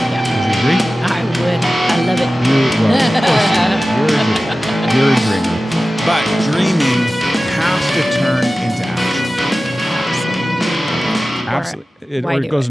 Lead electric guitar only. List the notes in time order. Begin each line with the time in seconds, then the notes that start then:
Already playing: G5
1.64 F#5
1.90 G5
3.25 G5
3.54 A5
4.88 G5
5.15 A5
6.82 B4
7.37 C#5
7.90 D5
8.44 F#5
8.98 B4
9.52 C#5
10.07 B4